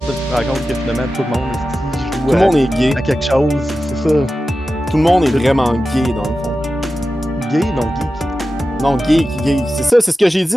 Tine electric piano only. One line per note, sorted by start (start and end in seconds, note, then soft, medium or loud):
0.00 2.85 D3 medium
0.00 2.87 A#3 medium
0.00 2.88 G4 medium
0.00 2.89 D5 medium
2.87 5.99 D3 medium
2.87 6.00 A3 medium
2.93 6.02 F#4 medium
2.93 6.03 D5 medium
6.01 9.13 D3 medium
6.01 9.14 A#3 medium
6.07 9.16 G4 medium
6.07 9.17 D5 medium
9.14 9.90 D3 medium
9.14 9.90 A3 medium
9.20 9.90 F#4 medium
9.20 9.90 D5 medium